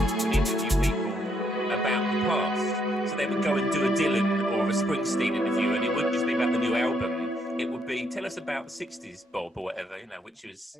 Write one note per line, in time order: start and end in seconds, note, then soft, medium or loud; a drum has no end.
0.00 0.93 F#3 medium
0.00 0.93 A3 medium
0.00 0.91 E4 medium
0.00 0.96 G#4 medium
0.00 0.96 G#5 medium
0.08 cabasa soft
0.20 cabasa medium
0.33 0.42 F#1 medium
0.33 cabasa soft
0.46 cabasa medium
0.59 cabasa soft
0.70 0.88 F#1 medium
0.70 cabasa medium
0.83 cabasa soft
0.95 2.93 G#3 medium
0.95 2.93 F#4 medium
0.95 2.93 B4 medium
2.95 4.93 G3 medium
2.95 4.93 E4 medium
2.95 4.93 D5 medium
4.95 8.45 B3 medium
4.95 8.45 E4 medium
4.95 8.45 C#5 medium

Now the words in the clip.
would interview people about the past. So they would go and do a Dylan or a Springsteen interview, and it wouldn't just be about the new album. It would be tell us about the '60s, Bob, or whatever, you know, which was